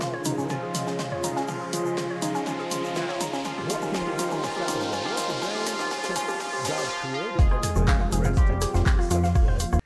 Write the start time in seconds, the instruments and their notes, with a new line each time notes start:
Already playing: analog synth pad C#3 C#4 F4 G#4, analog polysynth F3 F4, ambient pad C#4 G#4 D#5 G#5, riser
0.01 synth pluck F4, kick, snare, closed hi-hat, mid tom, shaker
0.14 synth pluck C#5
0.25 synth pluck D#4, closed hi-hat, open hi-hat, mid tom, shaker
0.38 synth pluck C#4, shaker
0.49 analog polysynth F3 F4, synth pluck C#4, kick, closed hi-hat, mid tom, shaker
0.63 synth pluck G#4
0.74 synth pluck F4, snare, closed hi-hat, open hi-hat, mid tom, shaker
0.87 synth pluck C#4, snare, shaker
0.99 synth pluck F4, kick, snare, closed hi-hat, mid tom, shaker
1.12 synth pluck C#5, mid tom
1.24 synth pluck D#4, closed hi-hat, open hi-hat, mid tom, shaker
1.36 synth pluck C#4, snare, shaker
1.48 analog polysynth F3 F4, synth pluck C#4, kick, open hi-hat, mid tom, shaker
1.61 synth pluck G#4
1.73 synth pluck F4, closed hi-hat, open hi-hat, mid tom, shaker
1.86 synth pluck C#4, shaker
1.97 synth pluck F4, kick, snare, closed hi-hat, mid tom, shaker
2.10 synth pluck C#5
2.22 synth pluck D#4, closed hi-hat, open hi-hat, mid tom, shaker
2.35 synth pluck C#4, closed hi-hat, shaker
2.46 analog polysynth F3 F4, synth pluck C#4, kick, closed hi-hat, mid tom, shaker
2.60 synth pluck G#4, closed hi-hat
2.71 synth pluck F4, closed hi-hat, open hi-hat, mid tom, shaker
2.84 synth pluck C#4, shaker
2.96 synth pluck F4, kick, snare, closed hi-hat, mid tom, shaker
3.08 synth pluck C#5, snare
3.21 synth pluck D#4, closed hi-hat, open hi-hat, mid tom, shaker
3.33 synth pluck C#4, snare, shaker
3.45 analog synth pad D#3 D#4 G4 A#4, analog polysynth F3 F4, synth pluck C#4, ambient pad D#4, kick, closed hi-hat, mid tom, shaker
3.58 synth pluck G4, ambient pad A#4, mid tom
3.69 synth pluck F4, closed hi-hat, open hi-hat, mid tom, shaker
3.82 synth pluck C#4, mid tom, shaker
3.94 analog polysynth F3 F4, synth pluck C#4, kick, snare, closed hi-hat, mid tom, shaker
4.07 synth pluck G4, mid tom
4.19 synth pluck F4, closed hi-hat, open hi-hat, mid tom, shaker
4.31 synth pluck C#4, mid tom, shaker
4.35 ambient pad F5
4.44 analog polysynth F3 F4, synth pluck C#4, kick, closed hi-hat, mid tom, shaker
4.56 synth pluck G4, mid tom
4.68 synth pluck F4, closed hi-hat, open hi-hat, mid tom, shaker
4.81 synth pluck C#4, mid tom, shaker
4.93 analog polysynth F3 F4, synth pluck C#4, kick, closed hi-hat, mid tom, shaker
5.05 synth pluck G4, mid tom
5.17 synth pluck F4, snare, closed hi-hat, open hi-hat, mid tom, shaker
5.29 synth pluck C#4, mid tom, shaker
5.42 analog polysynth F3 F4, synth pluck C#4, kick, open hi-hat, mid tom, shaker
5.48 mid tom
5.55 synth pluck G4, mid tom
5.61 mid tom
5.65 analog polysynth F3 F4, synth pluck C#4, snare, closed hi-hat, mid tom, open hi-hat, shaker
5.73 mid tom
5.79 synth pluck G4, snare, closed hi-hat, mid tom, shaker
5.85 mid tom
5.91 analog polysynth F3 F4, synth pluck C#4, kick, snare, closed hi-hat, mid tom, shaker
5.97 mid tom
6.04 synth pluck G4, snare, closed hi-hat, open hi-hat, mid tom, shaker
6.10 mid tom
6.16 analog polysynth F3 F4, synth pluck C#4, closed hi-hat, open hi-hat, mid tom, shaker
6.22 mid tom
6.28 synth pluck G4, closed hi-hat, mid tom, shaker
6.34 mid tom
6.40 analog polysynth F3 F4, synth pluck C#4, kick, closed hi-hat, mid tom, swell, shaker
6.47 mid tom
6.53 synth pluck G4, closed hi-hat, mid tom
6.59 mid tom
6.65 analog polysynth F3 F4, synth pluck C#4, snare, closed hi-hat, mid tom, open hi-hat, shaker
6.71 snare, closed hi-hat, mid tom
6.77 synth pluck G4, snare, closed hi-hat, mid tom, shaker
6.83 snare, closed hi-hat, mid tom
6.90 analog polysynth F3 F4
7.14 analog polysynth F3 F4
7.39 analog synth bass F1, analog synth pad F3 C4 F4, analog polysynth G#3 G#4, synth pluck F4 F5, kick, closed hi-hat, shaker
7.51 synth pluck C5 C6, cross-stick
7.63 synth pluck G#5 G#6, closed hi-hat, mid tom, open hi-hat, shaker
7.76 analog synth bass F1, synth pluck F4 F5, shaker
7.87 synth pluck F5 F6, kick, cross-stick, snare, clap, closed hi-hat, shaker
8.01 synth pluck F4 F5
8.12 analog synth bass F1, synth pluck G#4 G#5, closed hi-hat, open hi-hat, shaker
8.24 synth pluck F5 F6, cross-stick, mid tom, shaker
8.37 analog polysynth G3 G4, synth pluck F4 F5, kick, closed hi-hat, shaker
8.50 analog synth bass F1, synth pluck C5 C6
8.61 synth pluck G#4 G#5, cross-stick, snare, closed hi-hat, open hi-hat, shaker
8.74 analog synth bass F1, synth pluck F4 F5, snare, shaker
8.86 synth pluck C4, kick, snare, clap, closed hi-hat, mid tom, shaker
8.99 synth pluck F4 F5, cross-stick
9.10 analog synth bass F2, synth pluck F4 F5, closed hi-hat, open hi-hat, shaker
9.24 synth pluck F5 F6, snare, shaker
9.35 analog synth bass D#1, analog synth pad A#3, synth pluck F4 F5, kick, cross-stick, open hi-hat, shaker
9.48 synth pluck C5 C6, mid tom
9.59 synth pluck F4 F5, closed hi-hat, open hi-hat, shaker
9.73 analog synth bass D#1, synth pluck F4 F5, cross-stick, shaker